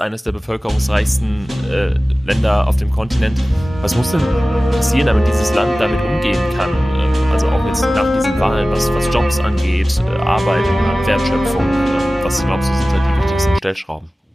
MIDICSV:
0, 0, Header, 1, 5, 480
1, 0, Start_track
1, 0, Key_signature, -4, "minor"
1, 0, Tempo, 403769
1, 332, Time_signature, 4, 2, 24, 8
1, 16151, End_track
2, 0, Start_track
2, 0, Title_t, "Tenor saxophone"
2, 0, Program_c, 0, 66
2, 5010, Note_on_c, 0, 60, 65
2, 5162, Note_on_c, 0, 58, 62
2, 5180, Note_off_c, 0, 60, 0
2, 5616, Note_off_c, 0, 58, 0
2, 5623, Note_on_c, 0, 58, 66
2, 6105, Note_on_c, 0, 56, 72
2, 6123, Note_off_c, 0, 58, 0
2, 6570, Note_off_c, 0, 56, 0
2, 6577, Note_on_c, 0, 65, 80
2, 7323, Note_off_c, 0, 65, 0
2, 8719, Note_on_c, 0, 57, 51
2, 8837, Note_on_c, 0, 58, 76
2, 8855, Note_off_c, 0, 57, 0
2, 9292, Note_off_c, 0, 58, 0
2, 9299, Note_on_c, 0, 60, 86
2, 9739, Note_off_c, 0, 60, 0
2, 9794, Note_on_c, 0, 61, 75
2, 9860, Note_off_c, 0, 61, 0
2, 9956, Note_on_c, 0, 56, 71
2, 10854, Note_off_c, 0, 56, 0
2, 12562, Note_on_c, 0, 56, 53
2, 12678, Note_on_c, 0, 58, 68
2, 12696, Note_off_c, 0, 56, 0
2, 13053, Note_on_c, 0, 59, 57
2, 13071, Note_off_c, 0, 58, 0
2, 13144, Note_on_c, 0, 60, 85
2, 13162, Note_off_c, 0, 59, 0
2, 13609, Note_off_c, 0, 60, 0
2, 13616, Note_on_c, 0, 58, 65
2, 13687, Note_off_c, 0, 58, 0
2, 13782, Note_on_c, 0, 61, 81
2, 14690, Note_off_c, 0, 61, 0
2, 16151, End_track
3, 0, Start_track
3, 0, Title_t, "Baritone saxophone"
3, 0, Program_c, 1, 67
3, 4162, Note_on_c, 1, 51, 67
3, 6036, Note_off_c, 1, 51, 0
3, 6078, Note_on_c, 1, 53, 77
3, 6994, Note_off_c, 1, 53, 0
3, 7047, Note_on_c, 1, 53, 81
3, 8002, Note_on_c, 1, 51, 82
3, 8020, Note_off_c, 1, 53, 0
3, 9654, Note_off_c, 1, 51, 0
3, 9931, Note_on_c, 1, 53, 81
3, 11641, Note_off_c, 1, 53, 0
3, 11846, Note_on_c, 1, 55, 85
3, 13722, Note_off_c, 1, 55, 0
3, 13770, Note_on_c, 1, 53, 76
3, 14718, Note_on_c, 1, 52, 79
3, 14736, Note_off_c, 1, 53, 0
3, 15682, Note_on_c, 1, 55, 88
3, 15699, Note_off_c, 1, 52, 0
3, 16151, Note_off_c, 1, 55, 0
3, 16151, End_track
4, 0, Start_track
4, 0, Title_t, "Upright bass"
4, 0, Program_c, 2, 32
4, 815, Note_on_c, 2, 36, 62
4, 1598, Note_off_c, 2, 36, 0
4, 1773, Note_on_c, 2, 36, 62
4, 2557, Note_off_c, 2, 36, 0
4, 2735, Note_on_c, 2, 36, 64
4, 3517, Note_off_c, 2, 36, 0
4, 3690, Note_on_c, 2, 36, 63
4, 4136, Note_off_c, 2, 36, 0
4, 4166, Note_on_c, 2, 41, 65
4, 4919, Note_off_c, 2, 41, 0
4, 4964, Note_on_c, 2, 42, 54
4, 5115, Note_off_c, 2, 42, 0
4, 5125, Note_on_c, 2, 36, 66
4, 6038, Note_off_c, 2, 36, 0
4, 6083, Note_on_c, 2, 38, 62
4, 6837, Note_off_c, 2, 38, 0
4, 6882, Note_on_c, 2, 30, 55
4, 7033, Note_off_c, 2, 30, 0
4, 7047, Note_on_c, 2, 31, 68
4, 7493, Note_off_c, 2, 31, 0
4, 7524, Note_on_c, 2, 35, 61
4, 7971, Note_off_c, 2, 35, 0
4, 8004, Note_on_c, 2, 36, 70
4, 8917, Note_off_c, 2, 36, 0
4, 8962, Note_on_c, 2, 31, 68
4, 9876, Note_off_c, 2, 31, 0
4, 9925, Note_on_c, 2, 29, 69
4, 10838, Note_off_c, 2, 29, 0
4, 10890, Note_on_c, 2, 37, 70
4, 11801, Note_off_c, 2, 37, 0
4, 11848, Note_on_c, 2, 34, 65
4, 12600, Note_off_c, 2, 34, 0
4, 12650, Note_on_c, 2, 41, 54
4, 12798, Note_off_c, 2, 41, 0
4, 12808, Note_on_c, 2, 29, 73
4, 13722, Note_off_c, 2, 29, 0
4, 13764, Note_on_c, 2, 31, 67
4, 14521, Note_off_c, 2, 31, 0
4, 14571, Note_on_c, 2, 35, 54
4, 14721, Note_off_c, 2, 35, 0
4, 14727, Note_on_c, 2, 36, 69
4, 15644, Note_off_c, 2, 36, 0
4, 15695, Note_on_c, 2, 41, 73
4, 16151, Note_off_c, 2, 41, 0
4, 16151, End_track
5, 0, Start_track
5, 0, Title_t, "Drums"
5, 329, Note_on_c, 9, 25, 39
5, 333, Note_on_c, 9, 36, 28
5, 452, Note_off_c, 9, 36, 0
5, 813, Note_on_c, 9, 38, 41
5, 815, Note_on_c, 9, 44, 44
5, 932, Note_off_c, 9, 38, 0
5, 934, Note_off_c, 9, 44, 0
5, 1136, Note_on_c, 9, 38, 27
5, 1255, Note_off_c, 9, 38, 0
5, 1293, Note_on_c, 9, 36, 25
5, 1295, Note_off_c, 9, 25, 0
5, 1295, Note_on_c, 9, 25, 42
5, 1412, Note_off_c, 9, 36, 0
5, 1771, Note_on_c, 9, 38, 45
5, 1772, Note_on_c, 9, 44, 49
5, 1890, Note_off_c, 9, 38, 0
5, 1891, Note_off_c, 9, 44, 0
5, 2250, Note_on_c, 9, 36, 27
5, 2252, Note_off_c, 9, 25, 0
5, 2252, Note_on_c, 9, 25, 40
5, 2369, Note_off_c, 9, 36, 0
5, 2731, Note_on_c, 9, 38, 40
5, 2732, Note_on_c, 9, 44, 44
5, 2850, Note_off_c, 9, 38, 0
5, 2851, Note_off_c, 9, 44, 0
5, 3209, Note_on_c, 9, 36, 26
5, 3212, Note_off_c, 9, 25, 0
5, 3212, Note_on_c, 9, 25, 35
5, 3328, Note_off_c, 9, 36, 0
5, 3693, Note_on_c, 9, 38, 45
5, 3694, Note_on_c, 9, 44, 49
5, 3812, Note_off_c, 9, 38, 0
5, 3813, Note_off_c, 9, 44, 0
5, 4009, Note_on_c, 9, 38, 31
5, 4128, Note_off_c, 9, 38, 0
5, 4165, Note_off_c, 9, 25, 0
5, 4165, Note_on_c, 9, 25, 41
5, 4167, Note_on_c, 9, 36, 30
5, 4285, Note_off_c, 9, 36, 0
5, 4647, Note_on_c, 9, 38, 44
5, 4648, Note_on_c, 9, 44, 50
5, 4766, Note_off_c, 9, 38, 0
5, 4767, Note_off_c, 9, 44, 0
5, 4968, Note_on_c, 9, 38, 32
5, 5087, Note_off_c, 9, 38, 0
5, 5128, Note_on_c, 9, 36, 28
5, 5129, Note_off_c, 9, 25, 0
5, 5129, Note_on_c, 9, 25, 42
5, 5247, Note_off_c, 9, 36, 0
5, 5605, Note_on_c, 9, 38, 45
5, 5606, Note_on_c, 9, 44, 44
5, 5724, Note_off_c, 9, 38, 0
5, 5725, Note_off_c, 9, 44, 0
5, 5928, Note_on_c, 9, 38, 31
5, 6047, Note_off_c, 9, 38, 0
5, 6086, Note_on_c, 9, 36, 29
5, 6089, Note_off_c, 9, 25, 0
5, 6089, Note_on_c, 9, 25, 34
5, 6205, Note_off_c, 9, 36, 0
5, 6248, Note_on_c, 9, 38, 21
5, 6367, Note_off_c, 9, 38, 0
5, 6408, Note_on_c, 9, 38, 29
5, 6527, Note_off_c, 9, 38, 0
5, 6566, Note_on_c, 9, 38, 48
5, 6567, Note_on_c, 9, 44, 52
5, 6685, Note_off_c, 9, 38, 0
5, 6686, Note_off_c, 9, 44, 0
5, 7046, Note_on_c, 9, 36, 26
5, 7048, Note_off_c, 9, 25, 0
5, 7048, Note_on_c, 9, 25, 37
5, 7165, Note_off_c, 9, 36, 0
5, 7524, Note_on_c, 9, 38, 51
5, 7525, Note_on_c, 9, 44, 45
5, 7643, Note_off_c, 9, 38, 0
5, 7644, Note_off_c, 9, 44, 0
5, 7841, Note_on_c, 9, 38, 32
5, 7960, Note_off_c, 9, 38, 0
5, 8004, Note_off_c, 9, 25, 0
5, 8004, Note_on_c, 9, 25, 38
5, 8004, Note_on_c, 9, 36, 28
5, 8123, Note_off_c, 9, 36, 0
5, 8484, Note_on_c, 9, 38, 47
5, 8485, Note_on_c, 9, 44, 55
5, 8603, Note_off_c, 9, 38, 0
5, 8604, Note_off_c, 9, 44, 0
5, 8964, Note_off_c, 9, 25, 0
5, 8964, Note_on_c, 9, 25, 43
5, 8964, Note_on_c, 9, 36, 27
5, 9083, Note_off_c, 9, 36, 0
5, 9441, Note_on_c, 9, 38, 47
5, 9442, Note_on_c, 9, 44, 51
5, 9559, Note_off_c, 9, 38, 0
5, 9561, Note_off_c, 9, 44, 0
5, 9923, Note_off_c, 9, 25, 0
5, 9923, Note_on_c, 9, 25, 41
5, 9925, Note_on_c, 9, 36, 27
5, 10044, Note_off_c, 9, 36, 0
5, 10402, Note_on_c, 9, 38, 47
5, 10403, Note_on_c, 9, 44, 38
5, 10521, Note_off_c, 9, 38, 0
5, 10522, Note_off_c, 9, 44, 0
5, 10731, Note_on_c, 9, 38, 32
5, 10850, Note_off_c, 9, 38, 0
5, 10891, Note_on_c, 9, 36, 26
5, 10892, Note_off_c, 9, 25, 0
5, 10892, Note_on_c, 9, 25, 39
5, 11009, Note_off_c, 9, 36, 0
5, 11379, Note_on_c, 9, 38, 45
5, 11380, Note_on_c, 9, 44, 49
5, 11497, Note_off_c, 9, 38, 0
5, 11499, Note_off_c, 9, 44, 0
5, 11693, Note_on_c, 9, 38, 33
5, 11812, Note_off_c, 9, 38, 0
5, 11850, Note_on_c, 9, 36, 28
5, 11852, Note_off_c, 9, 25, 0
5, 11852, Note_on_c, 9, 25, 37
5, 11969, Note_off_c, 9, 36, 0
5, 12332, Note_on_c, 9, 38, 45
5, 12333, Note_on_c, 9, 44, 49
5, 12451, Note_off_c, 9, 38, 0
5, 12452, Note_off_c, 9, 44, 0
5, 12648, Note_on_c, 9, 38, 33
5, 12767, Note_off_c, 9, 38, 0
5, 12809, Note_off_c, 9, 25, 0
5, 12809, Note_on_c, 9, 25, 39
5, 12810, Note_on_c, 9, 36, 28
5, 12929, Note_off_c, 9, 36, 0
5, 13291, Note_on_c, 9, 38, 46
5, 13292, Note_on_c, 9, 44, 47
5, 13410, Note_off_c, 9, 38, 0
5, 13411, Note_off_c, 9, 44, 0
5, 13612, Note_on_c, 9, 38, 34
5, 13731, Note_off_c, 9, 38, 0
5, 13770, Note_on_c, 9, 36, 29
5, 13772, Note_off_c, 9, 25, 0
5, 13772, Note_on_c, 9, 25, 36
5, 13889, Note_off_c, 9, 36, 0
5, 13932, Note_on_c, 9, 38, 21
5, 14051, Note_off_c, 9, 38, 0
5, 14090, Note_on_c, 9, 38, 30
5, 14209, Note_off_c, 9, 38, 0
5, 14251, Note_on_c, 9, 38, 46
5, 14253, Note_on_c, 9, 44, 41
5, 14370, Note_off_c, 9, 38, 0
5, 14372, Note_off_c, 9, 44, 0
5, 14732, Note_off_c, 9, 25, 0
5, 14732, Note_on_c, 9, 25, 38
5, 14732, Note_on_c, 9, 36, 27
5, 14851, Note_off_c, 9, 36, 0
5, 15214, Note_on_c, 9, 38, 50
5, 15215, Note_on_c, 9, 44, 50
5, 15333, Note_off_c, 9, 38, 0
5, 15334, Note_off_c, 9, 44, 0
5, 15695, Note_off_c, 9, 25, 0
5, 15695, Note_on_c, 9, 25, 38
5, 15695, Note_on_c, 9, 36, 28
5, 15814, Note_off_c, 9, 36, 0
5, 16016, Note_on_c, 9, 36, 42
5, 16135, Note_off_c, 9, 36, 0
5, 16151, Note_off_c, 9, 25, 0
5, 16151, End_track
0, 0, End_of_file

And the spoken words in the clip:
eines der bevölkerungsreichsten äh, Länder auf dem Kontinent. Was muss denn passieren, damit dieses Land damit umgehen kann? Ähm, also auch jetzt nach diesen Wahlen, was, was Jobs angeht, äh, Arbeit im Land, Wertschöpfung. Ähm, was glaubst du, sind da die wichtigsten Stellschrauben?